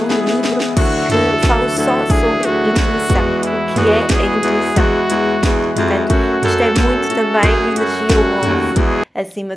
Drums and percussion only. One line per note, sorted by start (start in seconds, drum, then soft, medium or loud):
0.10 snare medium
0.27 snare medium
0.44 snare medium
0.60 snare medium
0.77 kick loud
0.77 closed hi-hat medium
0.77 crash medium
1.10 snare soft
1.10 closed hi-hat medium
1.10 floor tom medium
1.43 kick loud
1.43 snare medium
1.43 closed hi-hat medium
1.77 closed hi-hat medium
2.10 kick medium
2.10 closed hi-hat medium
2.43 closed hi-hat medium
2.76 kick loud
2.76 snare loud
2.76 closed hi-hat loud
3.10 kick medium
3.10 closed hi-hat medium
3.10 floor tom medium
3.43 closed hi-hat medium
3.76 snare soft
3.76 closed hi-hat medium
3.76 floor tom medium
4.09 kick loud
4.09 snare loud
4.09 closed hi-hat medium
4.43 closed hi-hat medium
4.76 kick medium
4.76 closed hi-hat medium
5.10 closed hi-hat medium
5.43 kick loud
5.43 snare loud
5.43 closed hi-hat medium
5.76 closed hi-hat medium
5.76 floor tom soft
6.10 kick loud
6.10 closed hi-hat medium
6.43 snare soft
6.43 closed hi-hat medium
6.43 floor tom medium
6.76 kick loud
6.76 snare loud
6.76 closed hi-hat medium
7.10 closed hi-hat medium
7.43 kick loud
7.43 closed hi-hat medium
7.76 closed hi-hat medium
8.10 kick loud
8.10 snare loud
8.10 closed hi-hat medium
8.43 closed hi-hat medium
8.43 floor tom medium
8.76 kick loud
8.76 closed hi-hat medium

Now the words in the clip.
um livro que fala só sobre intuição, o que é a intuição. Portanto, isto é muito também energia 11 acima